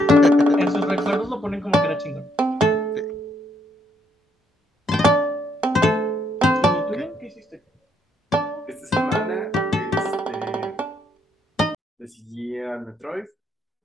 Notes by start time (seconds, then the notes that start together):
Already playing: G4 A4
0.09 D3 D4
0.16 D3
0.25 D3
0.32 D3
0.41 D3
0.46 D3
0.54 D3
0.61 D3
0.67 D3
0.75 D3
0.82 D3
0.90 D3
0.98 D3
1.06 D3
1.13 D3
1.73 D4 D5
2.39 C4
2.61 A3 A4
4.89 A5 C6
4.94 G5
4.99 D#5
5.04 D4 D5
5.63 C4
5.75 C5
5.82 A3 A4
6.41 C4 C5
6.64 D4 D5
8.32 D4 D5
8.92 C5
8.97 C4
9.12 A3 A4
9.54 G3 G4
9.73 A4
9.92 G4
9.97 G3
10.06 G3
10.13 G3
10.19 G3
10.26 G3
10.34 G3
10.42 G3
10.47 G3
10.54 G3
10.63 G3
10.79 D4
11.59 D#4 D#5